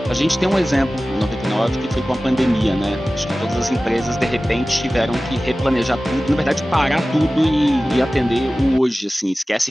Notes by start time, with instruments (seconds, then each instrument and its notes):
Already playing: distorted electric guitar G3 C4 E4, overdriven electric guitar G3 C4 E4 G4
0.05 fingered electric bass C2, overdriven electric guitar C3, distorted electric guitar C3, soft synth lead C5, clean electric guitar C5, kick, open hi-hat
0.29 fingered electric bass C2, distorted electric guitar G3, overdriven electric guitar G3, open hi-hat
0.41 snare
0.51 fingered electric bass C2, distorted electric guitar C3, overdriven electric guitar G3, clean electric guitar A4, snare, open hi-hat
0.74 fingered electric bass G1, distorted electric guitar G3, overdriven electric guitar E4, clean electric guitar G4, kick, open hi-hat
0.98 fingered electric bass C2, distorted electric guitar C4, clean electric guitar G4, overdriven electric guitar G4, open hi-hat
1.21 fingered electric bass C2, distorted electric guitar G3, overdriven electric guitar E4, kick, open hi-hat
1.44 fingered electric bass C3, overdriven electric guitar G3, distorted electric guitar E4, clean electric guitar B4, snare, open hi-hat
1.67 distorted electric guitar C4, overdriven electric guitar C4, clean electric guitar A4, kick, open hi-hat
1.91 fingered electric bass G1, distorted electric guitar G2, overdriven electric guitar G2, clean electric guitar C5, soft synth lead C5, kick, open hi-hat
2.14 fingered electric bass G1, overdriven electric guitar D3, distorted electric guitar D3, open hi-hat
2.36 fingered electric bass G1, distorted electric guitar D3, overdriven electric guitar F3, clean electric guitar A4, soft synth lead C5, snare, open hi-hat
2.61 fingered electric bass G1, distorted electric guitar F3, overdriven electric guitar F4, clean electric guitar G4, kick, open hi-hat
2.83 fingered electric bass C2, distorted electric guitar C4, clean electric guitar G4, overdriven electric guitar G4, soft synth lead D5, open hi-hat
3.07 fingered electric bass G1, distorted electric guitar F3, overdriven electric guitar F4, kick, open hi-hat
3.29 fingered electric bass G2, overdriven electric guitar F3, distorted electric guitar F4, clean electric guitar B4, soft synth lead F5, snare, open hi-hat
3.52 overdriven electric guitar C4, distorted electric guitar C4, clean electric guitar A4, kick, open hi-hat
3.75 fingered electric bass G1, overdriven electric guitar G2, distorted electric guitar G2, clean electric guitar C5, soft synth lead G5, kick, open hi-hat
3.98 fingered electric bass G1, overdriven electric guitar D3, distorted electric guitar D3, soft synth lead F5, open hi-hat
4.21 fingered electric bass G1, distorted electric guitar D3, overdriven electric guitar F3, clean electric guitar A4, snare, open hi-hat
4.44 fingered electric bass D2, distorted electric guitar F3, overdriven electric guitar F4, clean electric guitar G4, kick, open hi-hat
4.67 fingered electric bass G1, distorted electric guitar C4, overdriven electric guitar G4, clean electric guitar G4, open hi-hat
4.90 fingered electric bass G1, distorted electric guitar F3, overdriven electric guitar F4, kick, open hi-hat
5.13 fingered electric bass B1, overdriven electric guitar F3, distorted electric guitar F4, clean electric guitar B4, snare, open hi-hat
5.36 overdriven electric guitar C4, distorted electric guitar C4, clean electric guitar A4, kick, open hi-hat
5.59 fingered electric bass C2, overdriven electric guitar C3, distorted electric guitar C3, clean electric guitar C5, soft synth lead C5, kick, open hi-hat
5.71 snare
5.82 fingered electric bass C2, distorted electric guitar G3, overdriven electric guitar G3, open hi-hat
6.05 fingered electric bass C2, distorted electric guitar C3, overdriven electric guitar G3, clean electric guitar A4, snare, open hi-hat
6.28 fingered electric bass C2, distorted electric guitar G3, overdriven electric guitar E4, clean electric guitar G4, kick, open hi-hat
6.51 fingered electric bass F2, distorted electric guitar C4, clean electric guitar G4, overdriven electric guitar G4, soft synth lead D5, open hi-hat
6.74 fingered electric bass C2, distorted electric guitar G3, overdriven electric guitar E4, kick, open hi-hat
6.98 fingered electric bass C3, overdriven electric guitar G3, distorted electric guitar E4, clean electric guitar B4, soft synth lead E5, snare, open hi-hat
7.21 overdriven electric guitar C4, distorted electric guitar C4, clean electric guitar A4, kick, open hi-hat
7.43 fingered electric bass C2, distorted electric guitar C3, overdriven electric guitar C3, clean electric guitar C5, soft synth lead A5, kick, open hi-hat
7.66 fingered electric bass C2, overdriven electric guitar G3, distorted electric guitar G3, soft synth lead G5, open hi-hat
7.90 fingered electric bass C2, distorted electric guitar C3, overdriven electric guitar G3, clean electric guitar A4, snare, open hi-hat
8.13 fingered electric bass G1, distorted electric guitar G3, overdriven electric guitar E4, clean electric guitar G4, kick, open hi-hat
8.36 fingered electric bass C2, distorted electric guitar C4, clean electric guitar G4, overdriven electric guitar G4, open hi-hat
8.59 fingered electric bass C2, distorted electric guitar G3, overdriven electric guitar E4, kick, open hi-hat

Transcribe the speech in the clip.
A gente tem um exemplo na 99 que foi com a pandemia, né? Acho que todas as empresas de repente tiveram que replanejar tudo, na verdade parar tudo e, e, atender o hoje, assim, esquece